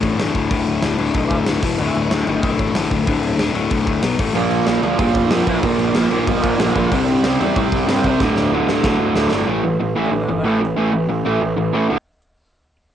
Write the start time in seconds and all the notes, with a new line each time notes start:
Already playing: D2 A2 D3
0.03 A1, kick, crash
0.18 A1 D2 A2 D3, snare, crash
0.34 D1 D2 A2 D3, kick, crash
0.50 D1 D2 A2 D3, kick, crash
0.66 D1, crash
0.82 D1 D2 A2 D3, snare, crash
0.98 D1 D2 A2 D3, crash
1.14 B1 D2 A2 D3, kick, crash
1.30 D2, kick, crash
1.46 D1 D2 A2 D3, snare, crash
1.62 E1 E2 B2 E3, kick, crash
1.78 D1 D2 A2 D3, crash
1.95 D1, crash
2.10 D1 D2 A2 D3, snare, crash
2.27 G1 D2 A2 D3, crash
2.43 B1 D2 A2 D3, kick, crash
2.59 A1, kick, crash
2.75 A1 D2 A2 D3, snare, crash
2.91 D1 D2 A2 D3, kick, crash
3.07 D1 D2 A2 D3, kick, crash
3.23 D1, crash
3.38 D1 D2 A2 D3, snare, crash
3.54 D1 D2 A2 D3, crash
3.70 B1 D2 A2 D3, kick, crash
3.87 D2, kick, crash
4.02 B1 B2 F#3 B3, snare, crash
4.19 A1 A2 E3 A3, kick, crash
4.34 A#1 A#2 F3 A#3, crash
4.50 A#1, crash
4.66 A#1 A#2 F3 A#3, snare, crash
4.82 D2 A#2 F3 A#3, crash
4.99 G2 A#2 F3 A#3, kick, crash
5.15 F1, kick, crash
5.30 F2 A#2 F3 A#3, snare, crash
5.47 A#1 A#2 F3 A#3, kick, crash
5.63 A#1 A#2 F3 A#3, kick, crash
5.78 A#1, crash
5.94 A#1 A#2 F3 A#3, snare, crash
6.11 A#1 A#2 F3 A#3, crash
6.27 G1 A#2 F3 A#3, kick, crash
6.43 A#2, kick, crash
6.59 A#1 A#2 F3 A#3, snare, crash
6.75 A#1 A#2 F3 A#3, kick, crash
6.92 C2 C3 G3 C4, kick, crash
7.07 C2, crash
7.23 C2 C3 G3 C4, snare, crash
7.40 E2 C3 G3 C4, crash
7.56 A2 C3 G3 C4, kick, crash
7.72 G1, kick, crash
7.87 G2 C3 G3 C4, snare, crash
8.04 C2 C3 G3 C4, kick, crash
8.20 D1 D2 A2 D3, kick, snare
8.36 D1, snare
8.52 D1 D2 A2 D3
8.67 D1 D2 A2 D3, snare
8.83 B1 D2 A2 D3, kick, snare
9.00 D2
9.15 D1 D2 A2 D3, snare
9.32 G1 D2 A2 D3, snare
9.47 A1 A2 E3 A3
9.64 A1 A2 E3
9.79 A1 A2 E3
9.96 A2 E3 A3
10.12 A1 A2 E3
10.28 G1 A2 E3
10.44 A1 A2 E3 A3
10.61 A2 E3
10.76 A1 A2 E3 A3
10.92 A1 A2 E3
11.08 A1 A2 E3
11.25 A1 A2 E3 A3
11.41 A1 A2 E3
11.57 A1 A2 E3
11.74 A1 A2 E3 A3
11.89 D1 D2 A2 D3